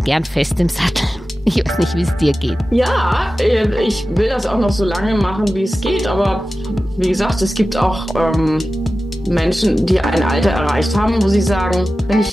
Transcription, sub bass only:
0.00 1.49 G1 loud
1.56 3.57 D2 loud
3.90 5.53 G1 medium
5.73 6.18 A#1 medium
6.25 7.09 G1 loud
7.17 8.27 D1 medium
8.34 9.83 G1 loud
9.90 11.92 D2 loud
12.25 12.30 G1 medium

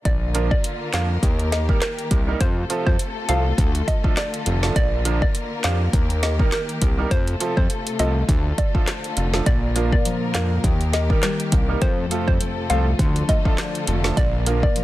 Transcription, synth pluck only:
0.05 0.31 D5 loud
0.51 0.62 D5 medium
0.94 1.08 F5 medium
1.52 1.67 D#5 medium
1.82 2.25 A#4 medium
2.41 2.66 C5 loud
2.86 2.98 C5 medium
3.29 3.43 F5 medium
3.88 4.02 D#5 medium
4.17 4.60 D5 medium
4.76 5.01 D5 loud
5.22 5.33 D5 medium
5.64 5.78 F5 medium
6.23 6.37 D#5 medium
6.52 6.96 A#4 medium
7.11 7.37 C5 loud
7.57 7.68 C5 medium
8.00 8.14 D#5 medium
8.58 8.73 D5 medium
8.88 9.31 C5 medium
9.46 9.72 D5 loud
9.93 10.04 D5 medium
10.35 10.49 F5 medium
10.93 11.08 D#5 medium
11.23 11.66 A#4 medium
11.82 12.07 C5 loud
12.28 12.39 C5 medium
12.70 12.84 F5 medium
13.29 13.43 D#5 medium
13.58 14.01 D5 medium
14.17 14.43 D5 loud
14.63 14.74 D5 medium

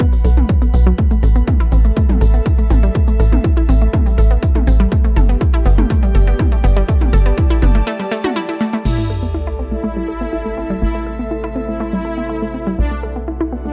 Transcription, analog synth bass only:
0.25 0.44 B1 medium
0.74 0.93 B1 loud
1.23 1.42 A1 loud
1.72 1.91 A1 medium
2.21 2.41 A1 medium
2.70 2.90 A1 medium
3.20 3.39 A1 loud
3.69 3.88 A1 loud
4.18 4.37 A1 medium
4.67 4.87 A1 medium
5.16 5.36 G1 loud
5.66 5.85 G1 loud
6.15 6.34 G1 medium
6.64 6.83 G1 medium
7.13 7.32 G1 loud
7.62 7.82 G1 loud
8.85 10.80 A1 medium
10.82 12.76 A1 medium
12.79 13.72 B1 medium

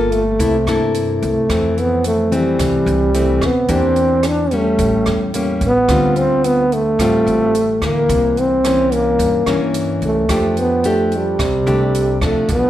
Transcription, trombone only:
0.00 0.14 A#3 medium
0.12 0.95 A3 medium
1.25 1.82 A3 medium
1.80 2.06 B3 medium
2.07 2.38 A3 medium
2.36 3.47 G3 medium
3.45 3.74 B3 medium
3.72 4.29 C4 loud
4.28 4.56 D4 loud
4.55 5.36 A3 medium
5.65 6.19 B3 loud
6.18 6.47 C4 loud
6.46 6.75 B3 loud
6.73 7.82 A3 loud
7.85 8.40 A#3 medium
8.39 8.95 C4 loud
8.93 9.75 A#3 medium
10.05 10.61 A3 medium
10.59 10.89 B3 medium
10.87 11.18 A3 medium
11.16 12.26 G3 medium
12.25 12.50 A3 medium
12.52 12.70 B3 medium

